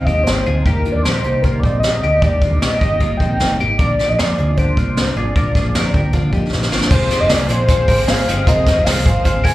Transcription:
0.05 D#2 C4 D#4 G4 D#5, kick, closed hi-hat
0.09 G#3
0.23 G#1 D#3 C5, snare, closed hi-hat
0.28 G#3 C4 D#4
0.46 D2 G#3 C4 D#4 F4 G#4, closed hi-hat
0.62 D#2 D#3 G3 A#4, kick, closed hi-hat
0.66 A#3 D#4 G4
0.85 G3 A#3 D4 D#4 F4, closed hi-hat
0.92 D#2 D5
1.03 A#1 D#3 G3 A#3 D#4 G4 C5, snare, closed hi-hat
1.07 D#4
1.24 C2 G3 A#3 D#4 G4, closed hi-hat
1.42 D#3 G3 A#3 F4 A#4, kick, closed hi-hat
1.46 D#4
1.59 A#1 D5
1.63 G3 A#3 C4 D#4, kick, closed hi-hat
1.79 D#3 D#5, closed hi-hat
1.84 G3 A#3 D#4, snare
2.03 D2 G3 A#3 D#4 G4, closed hi-hat
2.21 D#2 D#3 G3 A#3 D#4 G4 D5, kick, closed hi-hat
2.41 G3 A#3 D4 D#4 F4, kick, closed hi-hat
2.50 D#2
2.59 A#1 D#3 G3 G4 D#5, snare, closed hi-hat
2.63 A#3 D#4
2.79 G1 A#3 D#4 G4 D#5, kick, closed hi-hat
2.83 G3
3.00 D#3 G3 A#3 D#4 F4, kick, closed hi-hat
3.17 A#1 D#4 G5, kick, closed hi-hat
3.21 G3 A#3 C4
3.39 F1 D#3 G3 A#3 D#4, snare, closed hi-hat
3.59 G#1 G3 A#3 D#4 G4, closed hi-hat
3.78 A#1 A#2 D3 F3 A#3 D4 F4 A#4 D5, kick, closed hi-hat
3.99 F3 A#3 D4 D#4 G4, snare, closed hi-hat
4.08 A#1 D#5
4.18 F2 D3 A#3 D4 F4 G#4 D5, snare, closed hi-hat
4.38 D2 F3 A#3 D4 F4 G#4, closed hi-hat
4.57 A#2 D3 F3 A#3 D4 G4 C5, kick, closed hi-hat
4.77 C2 F3 A#3 D4 F4, kick, closed hi-hat
4.96 D3 F3 A#3 D4, snare, closed hi-hat
5.16 G#1 F3 A#3 D4 F4 G#4 D5, closed hi-hat
5.36 A#1 A#2 D3 F3 A#3 D4 F4 A#4, kick, closed hi-hat
5.55 F3 A#3 D4 F4 G#4, kick, snare, closed hi-hat
5.65 A#1
5.74 F2 D3 F3 A#3 D4 F4 A#4, snare, closed hi-hat
5.94 D2 F3 A#3 D4 G4 A#4, kick, closed hi-hat
6.13 A#2 D3 F3 A#3 D4 F4, kick, closed hi-hat
6.33 F2 F3 A#3 D4 D#4 G4, kick, closed hi-hat
6.52 A#1 D3 F3 A#3 D4, snare
6.62 snare
6.72 G1 F3 A#3 D4 F4, snare
6.81 snare
6.90 F1 F3 C4 F4 G#4 C5, kick, crash
7.08 C4 D#4 F4 G4 G#4 C5, snare, hi-hat pedal, open hi-hat
7.20 F1 D#5
7.28 C2 C4 F4 G#4 A#4 D5, snare, hi-hat pedal, open hi-hat
7.48 A#1 C4 F4 G#4 C5, hi-hat pedal, open hi-hat
7.68 C4 F4 G#4 C5, kick, hi-hat pedal, open hi-hat
7.88 G#1 C4 F4 G4 G#4 A#4 C5, kick, hi-hat pedal, open hi-hat
8.07 C4 F4 G#4 C5 F5, snare, hi-hat pedal, open hi-hat
8.27 G1 C4 D#4 F4 G4 G#4 C5, hi-hat pedal, open hi-hat
8.46 F1 C4 F4 G#4 A#4 D#5, kick, hi-hat pedal, open hi-hat
8.67 C4 D#4 F4 G4 G#4 C5, kick, snare, hi-hat pedal, open hi-hat
8.77 F1
8.84 C2 C4 F4 G#4 C5 F5, snare, hi-hat pedal, open hi-hat
9.05 G#1 C4 F4 G#4 C5, kick, hi-hat pedal, open hi-hat
9.24 C4 F4 G#4 C5 F5, kick, hi-hat pedal, open hi-hat
9.43 C2 C4 F4 G4 G#4 A#4 C5 G#5, kick, hi-hat pedal, open hi-hat

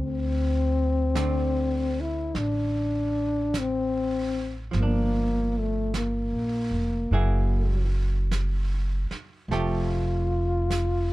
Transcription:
Already playing: D2
0.00 C4
1.15 D3 A3 C4, brush sweep, snare, hi-hat pedal
2.00 E4
2.35 A1 D4, brush sweep, snare
3.54 brush sweep, snare, hi-hat pedal
3.58 C4
4.71 G1 F3, brush sweep, snare
4.79 A#3 D4
5.59 A3
5.94 A#3, brush sweep, snare, hi-hat pedal
6.32 A#1
6.71 F1
7.11 F#1 F#3 A#3 E4 G#4, brush sweep
8.31 brush sweep, snare, hi-hat pedal
9.11 muted upright bass stroke, snare
9.48 F1 F3 A3, brush sweep, snare
9.53 F4 G4
10.70 brush sweep, snare, hi-hat pedal

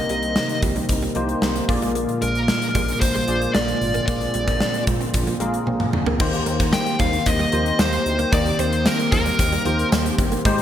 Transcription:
Already playing: C3 D#3 G3 A#3 C4 D#4 G4 A#4 C5 D#5
0.09 C2 G3, closed hi-hat
0.23 closed hi-hat
0.36 muted clean electric guitar stroke, snare
0.49 closed hi-hat
0.62 C2 F3, kick, closed hi-hat
0.76 G3, closed hi-hat
0.89 C2, muted clean electric guitar stroke, kick, closed hi-hat
1.02 G3, closed hi-hat
1.15 C2 F3 A#3 D#4 G4 C5, closed hi-hat
1.29 closed hi-hat
1.42 C2 G3, snare
1.56 closed hi-hat
1.68 A#1 A#2 D3 F3 G#3 A#3 F4 G#4 D5, muted clean electric guitar stroke, kick, open hi-hat
1.82 G#3, closed hi-hat
1.95 A#3, closed hi-hat
2.09 muted clean electric guitar stroke, closed hi-hat
2.22 A#1 G#3 A#4, closed hi-hat
2.35 closed hi-hat
2.48 snare
2.62 closed hi-hat
2.75 A#1 G3, kick, closed hi-hat
2.88 closed hi-hat
3.01 A#1 C5, muted clean electric guitar stroke, kick, closed hi-hat
3.15 G3, closed hi-hat
3.27 A#1 F3 A#3 F4 G#4 D5, closed hi-hat
3.42 closed hi-hat
3.54 A#1 G#3 D5, snare
3.68 muted clean electric guitar stroke, closed hi-hat
3.81 G#1 A#2 C4, open hi-hat
3.94 A#3, closed hi-hat
4.07 A#1 A#3 F4 G#4 D5, kick, closed hi-hat
4.21 muted clean electric guitar stroke, closed hi-hat
4.34 A#1 G3, closed hi-hat
4.48 kick, closed hi-hat
4.60 muted clean electric guitar stroke, snare
4.74 closed hi-hat
4.87 A#1 G#3, kick, closed hi-hat
5.01 C4, closed hi-hat
5.14 A#1, muted clean electric guitar stroke, kick, closed hi-hat
5.27 A#3, closed hi-hat
5.40 A#1 G#3 A#3 F4 G#4 A#4, closed hi-hat
5.54 closed hi-hat
5.67 A#1 C4, high tom
5.80 mid tom
5.93 D2, muted clean electric guitar stroke, mid tom
6.06 A#3, floor tom
6.20 D#2 D#3 A#3 C4 D#4 G4 C5, kick, crash
6.33 muted clean electric guitar stroke, closed hi-hat
6.46 D#2 A#3, closed hi-hat
6.60 kick, closed hi-hat
6.73 G5, snare, tambourine
6.86 closed hi-hat
6.99 D#2 G3 F5, kick, closed hi-hat
7.13 closed hi-hat
7.26 D#2 D#5, muted clean electric guitar stroke, kick, closed hi-hat
7.39 G3, closed hi-hat
7.52 D#2 F3 A#3 D#4 G4 C5, closed hi-hat
7.66 closed hi-hat
7.79 D#2 G3 C5, snare, tambourine
7.93 muted clean electric guitar stroke, closed hi-hat
8.06 D2, closed hi-hat
8.19 A#3, closed hi-hat
8.32 D#2 D#3 A#3 D#4 G4 D5 D#5, kick, closed hi-hat
8.46 muted clean electric guitar stroke, closed hi-hat
8.59 D#2 C4 C5, closed hi-hat
8.72 closed hi-hat
8.86 A#4, muted clean electric guitar stroke, snare, tambourine
8.99 closed hi-hat
9.12 D#2 F3 A#4, kick, closed hi-hat
9.26 G3, closed hi-hat
9.39 D#2, muted clean electric guitar stroke, kick, closed hi-hat
9.52 G3, closed hi-hat
9.65 D#2 F3 A#3 D#4 G4 C5, closed hi-hat
9.79 closed hi-hat
9.92 D#2 G3, snare, tambourine
10.06 closed hi-hat
10.18 G1, muted clean electric guitar stroke, kick, closed hi-hat
10.32 A#3, closed hi-hat
10.45 G#1 G#2 D#3 G#3 D#4 G4 C5, kick, closed hi-hat
10.58 closed hi-hat

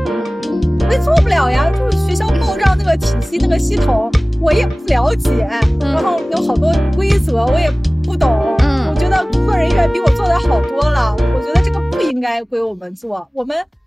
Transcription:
Already playing: A#3 C4 D4 D#4 F4
0.05 F4 A4 A#4 D5, closed hi-hat
0.26 closed hi-hat
0.40 G3 A#3 D4, closed hi-hat
0.46 D#4
0.52 F4
0.62 D#2, closed hi-hat
0.80 C2 F4 G4 A#4 D5, closed hi-hat
1.16 D2 G4, kick, cross-stick, closed hi-hat
1.36 closed hi-hat
1.54 A#1 G4 A#4 D5, closed hi-hat
1.92 D#2, closed hi-hat
2.11 closed hi-hat
2.28 C2 G4 A#4 D5, closed hi-hat
2.47 G4 A#4 D5
2.66 D2, kick, cross-stick, closed hi-hat
2.84 closed hi-hat
3.02 A1 G4 A#4 D5, closed hi-hat
3.22 closed hi-hat
3.36 A3 C4, closed hi-hat
3.40 A#1 D4 F4
3.59 closed hi-hat
3.77 G1 F4 A4 D5, closed hi-hat
4.13 A1, kick, cross-stick, closed hi-hat
4.33 closed hi-hat
4.51 C2 F4 A4 D5, closed hi-hat
4.88 A#1, closed hi-hat
5.08 closed hi-hat
5.25 A#1 D4 F4 A4 D5, closed hi-hat
5.61 D2 F4 A#4, kick, cross-stick, closed hi-hat
5.80 A4 D5, closed hi-hat
5.99 F4 G4 A4 C5 D5, closed hi-hat
6.17 F4 A#4, closed hi-hat
6.33 G3 A#3 D4, closed hi-hat
6.39 F4
6.56 D#2, closed hi-hat
6.73 C2 D#4 G4 D5, closed hi-hat
6.93 closed hi-hat
7.10 D2, kick, cross-stick, closed hi-hat
7.29 closed hi-hat
7.47 A#1 D#4 G4 D5, closed hi-hat
7.67 cross-stick
7.84 D#2, closed hi-hat
8.04 closed hi-hat
8.21 C2 D#4 G4 D5, closed hi-hat
8.40 D#4 G4 D5
8.59 D2, kick, cross-stick, closed hi-hat
8.77 closed hi-hat
8.95 A1 D#4 G4 A4 D5, closed hi-hat
9.15 cross-stick, closed hi-hat
9.30 A#1 A#3 C4 D4 A#4, closed hi-hat
9.35 F4
9.53 closed hi-hat
9.70 G1 F4 A4 D5, closed hi-hat
10.07 A1, kick, cross-stick, closed hi-hat
10.26 closed hi-hat
10.44 C2 F4 A4 D5, closed hi-hat
10.81 A#1 D5, closed hi-hat
11.00 closed hi-hat
11.12 A4
11.18 A#1 F4 A4 A#4 D5, closed hi-hat
11.55 D2, kick, cross-stick, closed hi-hat
11.74 closed hi-hat
11.92 F4 A4 C5 D5, closed hi-hat

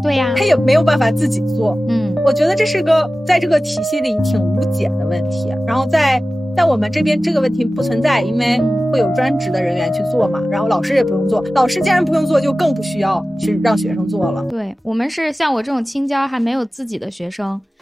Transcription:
Already playing: G#2 G3 C4 G5
0.16 C5
0.57 A#2 G#3 D4
2.17 D5
3.77 D#5
4.18 G#2 G3 C4
4.57 C5
6.99 F3 G#3 D#4
7.78 C#3 B3 E4 C#5
8.59 C3 A#3 D#4 D#5
8.99 F5
9.79 D#5
10.20 D#3 G3 D4 C5
11.00 A#4
11.81 D#3 G3 C4 D#5
13.42 F3 G#3 D#4
14.22 C#3 B3 E4 C#5

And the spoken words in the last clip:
对呀、他也没有办法自己做。嗯我觉得这是个在这个体系里挺无解的问题。然后在在我们这边这个问题不存在，因为嗯会有专职的人员去做嘛，然后老师也不用做。老师既然不用做，就更不需要去让学生做了。对我们是像我这种青椒还没有自己的学生，